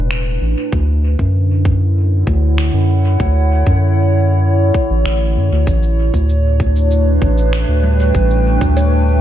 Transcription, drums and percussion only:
0.11 finger snap medium
0.72 kick loud
1.19 kick medium
1.65 kick loud
2.27 kick loud
2.58 finger snap medium
3.20 kick loud
3.67 kick loud
4.74 kick loud
5.06 finger snap medium
5.67 kick loud
5.67 shaker soft
5.83 shaker soft
6.14 kick medium
6.14 shaker soft
6.29 shaker soft
6.60 kick loud
6.76 shaker soft
6.91 shaker soft
7.22 kick loud
7.38 shaker soft
7.53 finger snap medium
7.53 shaker soft
8.00 shaker soft
8.15 kick loud
8.15 shaker soft
8.30 shaker soft
8.61 kick loud
8.61 shaker soft
8.77 shaker soft

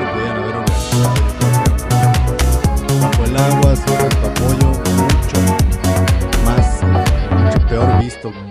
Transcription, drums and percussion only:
0.67 kick loud
0.67 closed hi-hat medium
0.67 crash loud
0.67 shaker medium
0.80 shaker medium
0.92 open hi-hat medium
0.92 shaker medium
1.04 shaker medium
1.16 kick loud
1.16 clap medium
1.16 clap loud
1.16 closed hi-hat medium
1.16 shaker medium
1.29 shaker medium
1.41 open hi-hat medium
1.41 shaker medium
1.53 shaker medium
1.66 kick loud
1.66 closed hi-hat medium
1.66 shaker medium
1.78 shaker medium
1.91 open hi-hat medium
1.91 shaker medium
2.03 shaker medium
2.15 kick loud
2.15 clap loud
2.15 closed hi-hat medium
2.15 shaker medium
2.27 shaker soft
2.39 clap medium
2.39 open hi-hat medium
2.39 shaker medium
2.52 shaker medium
2.64 kick loud
2.64 closed hi-hat medium
2.64 shaker medium
2.77 shaker medium
2.89 open hi-hat medium
2.89 shaker medium
3.01 shaker medium
3.13 kick loud
3.13 clap medium
3.13 clap loud
3.13 closed hi-hat medium
3.13 shaker medium
3.26 shaker medium
3.38 open hi-hat medium
3.38 shaker medium
3.51 shaker medium
3.63 kick loud
3.63 closed hi-hat medium
3.63 shaker medium
3.75 shaker medium
3.88 open hi-hat medium
3.88 shaker medium
4.00 shaker medium
4.12 kick loud
4.12 clap loud
4.12 closed hi-hat medium
4.12 shaker medium
4.24 shaker soft
4.36 clap medium
4.36 open hi-hat medium
4.36 shaker medium
4.49 shaker medium
4.61 kick loud
4.61 closed hi-hat medium
4.61 shaker medium
4.73 shaker medium
4.85 open hi-hat medium
4.85 shaker medium
4.98 shaker medium
5.10 kick loud
5.10 clap medium
5.10 clap loud
5.10 closed hi-hat medium
5.10 shaker medium
5.22 shaker medium
5.35 open hi-hat medium
5.35 shaker medium
5.47 shaker medium
5.59 kick loud
5.59 closed hi-hat medium
5.59 shaker medium
5.72 shaker medium
5.84 open hi-hat medium
5.84 shaker medium
5.96 shaker medium
6.08 kick loud
6.08 clap loud
6.08 closed hi-hat medium
6.08 shaker medium
6.21 shaker soft
6.33 clap medium
6.33 open hi-hat medium
6.33 shaker medium
6.45 shaker medium
6.58 kick loud
7.07 kick loud
7.07 clap medium
7.07 clap loud
7.56 kick loud

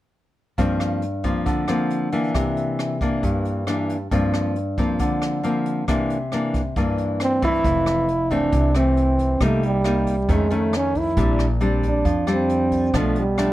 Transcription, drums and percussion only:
0.58 kick medium
0.58 closed hi-hat medium
0.80 cross-stick medium
0.80 closed hi-hat soft
1.02 closed hi-hat soft
1.24 kick soft
1.24 closed hi-hat soft
1.46 kick medium
1.46 closed hi-hat medium
1.68 cross-stick medium
1.68 closed hi-hat soft
1.90 closed hi-hat soft
2.12 closed hi-hat soft
2.35 kick medium
2.35 cross-stick medium
2.35 closed hi-hat medium
2.57 closed hi-hat soft
2.79 cross-stick soft
2.79 closed hi-hat soft
3.01 kick medium
3.01 closed hi-hat soft
3.23 kick medium
3.23 closed hi-hat soft
3.45 closed hi-hat soft
3.67 cross-stick medium
3.67 closed hi-hat soft
3.89 closed hi-hat soft
4.11 kick medium
4.11 closed hi-hat medium
4.34 cross-stick medium
4.34 closed hi-hat soft
4.56 closed hi-hat soft
4.78 kick medium
4.78 closed hi-hat soft
4.99 kick medium
4.99 closed hi-hat medium
5.22 cross-stick medium
5.22 closed hi-hat soft
5.44 closed hi-hat soft
5.66 closed hi-hat soft
5.88 kick medium
5.88 cross-stick medium
5.88 closed hi-hat medium
6.10 closed hi-hat soft
6.32 cross-stick soft
6.32 closed hi-hat soft
6.54 kick medium
6.54 closed hi-hat soft
6.76 kick medium
6.76 closed hi-hat soft
6.98 closed hi-hat soft
7.20 cross-stick medium
7.20 closed hi-hat soft
7.42 kick soft
7.42 closed hi-hat soft
7.64 kick medium
7.64 closed hi-hat medium
7.86 cross-stick medium
7.86 closed hi-hat soft
8.08 closed hi-hat soft
8.31 kick soft
8.31 closed hi-hat soft
8.52 kick medium
8.52 closed hi-hat medium
8.75 cross-stick soft
8.75 closed hi-hat soft
8.97 closed hi-hat soft
9.19 kick soft
9.19 closed hi-hat soft
9.41 kick medium
9.41 cross-stick medium
9.41 closed hi-hat medium
9.63 closed hi-hat soft
9.84 cross-stick medium
9.84 closed hi-hat soft
10.07 kick soft
10.07 closed hi-hat soft
10.29 kick medium
10.29 closed hi-hat soft
10.51 closed hi-hat soft
10.73 cross-stick medium
10.73 closed hi-hat soft
10.95 kick soft
10.95 closed hi-hat soft
11.17 kick medium
11.17 closed hi-hat medium
11.39 cross-stick soft
11.39 closed hi-hat soft
11.61 closed hi-hat soft
11.83 kick soft
11.83 closed hi-hat soft
12.05 kick soft
12.05 closed hi-hat soft
12.27 cross-stick soft
12.27 closed hi-hat soft
12.49 closed hi-hat soft
12.71 kick soft
12.71 closed hi-hat soft
12.94 kick medium
12.94 cross-stick medium
12.94 closed hi-hat medium
13.16 closed hi-hat soft
13.38 cross-stick medium
13.38 closed hi-hat soft

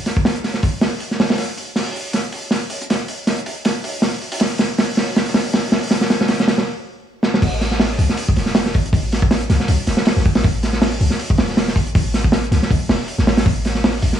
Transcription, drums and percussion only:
0.06 snare soft
0.06 open hi-hat medium
0.17 kick loud
0.25 snare loud
0.25 open hi-hat medium
0.35 closed hi-hat soft
0.44 snare soft
0.44 open hi-hat medium
0.54 snare soft
0.63 kick loud
0.63 open hi-hat medium
0.81 snare loud
0.81 open hi-hat medium
1.00 open hi-hat medium
1.11 snare soft
1.20 snare loud
1.20 open hi-hat medium
1.29 snare loud
1.29 open hi-hat medium
1.38 snare soft
1.38 open hi-hat medium
1.57 open hi-hat medium
1.76 snare medium
1.76 open hi-hat medium
1.96 open hi-hat medium
2.13 snare soft
2.13 open hi-hat medium
2.32 open hi-hat medium
2.51 snare medium
2.51 open hi-hat medium
2.70 open hi-hat medium
2.81 closed hi-hat soft
2.90 snare medium
2.90 open hi-hat medium
3.08 open hi-hat medium
3.27 snare medium
3.27 open hi-hat medium
3.38 closed hi-hat soft
3.46 open hi-hat medium
3.65 snare medium
3.65 open hi-hat medium
3.84 open hi-hat medium
4.02 snare medium
4.02 open hi-hat medium
4.22 open hi-hat medium
4.32 open hi-hat medium
4.40 snare medium
4.40 open hi-hat loud
4.58 snare medium
4.58 open hi-hat medium
4.78 snare medium
4.78 open hi-hat medium
4.97 snare medium
4.97 open hi-hat medium
5.16 snare medium
5.16 open hi-hat medium
5.26 open hi-hat medium
5.34 snare medium
5.34 open hi-hat medium
5.46 open hi-hat medium
5.53 snare medium
5.53 open hi-hat medium
5.72 snare medium
5.72 open hi-hat medium
5.83 open hi-hat medium
5.87 snare medium
5.87 open hi-hat medium
5.92 open hi-hat loud
6.01 snare medium
6.10 snare medium
6.10 open hi-hat medium
6.21 snare medium
6.28 snare medium
6.28 open hi-hat medium
6.39 snare medium
6.39 closed hi-hat soft
6.48 snare loud
6.48 open hi-hat medium
6.58 snare medium
7.23 snare medium
7.34 snare medium
7.42 kick loud
7.42 open hi-hat medium
7.42 crash loud
7.61 snare soft
7.61 open hi-hat medium
7.71 snare soft
7.80 snare loud
7.80 open hi-hat medium
7.99 open hi-hat medium
8.09 snare soft
8.17 open hi-hat medium
8.29 kick loud
8.37 snare soft
8.37 open hi-hat medium
8.46 snare soft
8.55 snare loud
8.55 open hi-hat medium
8.66 snare medium
8.74 kick loud
8.74 open hi-hat medium
8.86 closed hi-hat soft
8.93 kick loud
8.93 open hi-hat medium
9.12 snare soft
9.12 open hi-hat medium
9.22 kick loud
9.31 snare loud
9.31 open hi-hat medium
9.41 closed hi-hat soft
9.50 snare soft
9.50 open hi-hat medium
9.60 snare soft
9.68 open hi-hat medium
9.87 snare soft
9.87 open hi-hat medium
9.97 snare medium
10.05 snare loud
10.05 open hi-hat medium
10.18 snare soft
10.25 kick medium
10.25 open hi-hat medium
10.35 snare loud
10.35 open hi-hat medium
10.44 kick loud
10.44 open hi-hat medium
10.63 snare soft
10.63 open hi-hat medium
10.73 snare soft
10.82 snare loud
10.82 open hi-hat medium
11.01 open hi-hat medium
11.10 snare soft
11.20 open hi-hat medium
11.30 kick medium
11.38 snare loud
11.38 open hi-hat medium
11.48 snare soft
11.57 snare loud
11.57 open hi-hat medium
11.68 snare medium
11.76 kick loud
11.76 open hi-hat medium
11.87 closed hi-hat soft
11.95 kick loud
11.95 open hi-hat medium
12.14 snare medium
12.14 open hi-hat medium
12.24 kick medium
12.32 snare loud
12.32 open hi-hat medium
12.44 closed hi-hat soft
12.52 snare soft
12.52 open hi-hat medium
12.63 snare soft
12.71 kick medium
12.71 open hi-hat medium
12.89 snare loud
12.89 open hi-hat medium
13.08 open hi-hat medium
13.19 snare soft
13.27 snare loud
13.27 open hi-hat medium
13.37 snare loud
13.37 open hi-hat medium
13.46 kick loud
13.46 open hi-hat medium
13.65 snare soft
13.65 open hi-hat medium
13.75 snare soft
13.84 snare loud
13.84 open hi-hat medium
14.02 open hi-hat medium
14.13 snare soft

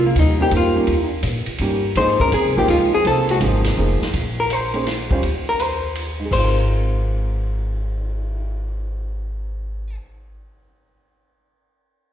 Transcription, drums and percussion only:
0.16 kick soft
0.16 hi-hat pedal soft
0.16 ride medium
0.51 kick soft
0.51 ride medium
0.87 kick soft
0.87 ride medium
1.23 kick soft
1.23 hi-hat pedal medium
1.23 ride medium
1.46 ride soft
1.58 kick soft
1.58 ride medium
1.95 kick soft
1.95 ride medium
2.20 kick medium
2.32 kick soft
2.32 hi-hat pedal medium
2.32 ride medium
2.68 kick soft
2.68 ride medium
3.05 kick soft
3.05 ride medium
3.29 ride soft
3.41 kick soft
3.41 hi-hat pedal soft
3.41 ride medium
3.64 snare soft
3.64 ride medium
3.78 kick soft
4.02 snare soft
4.13 kick soft
4.13 ride medium
4.50 hi-hat pedal soft
4.50 ride medium
4.74 ride soft
4.86 snare soft
4.86 ride medium
5.11 kick medium
5.23 kick soft
5.23 ride medium
5.59 hi-hat pedal soft
5.59 ride medium
5.95 ride medium
6.32 kick soft
6.32 crash medium
6.56 cymbal swell soft

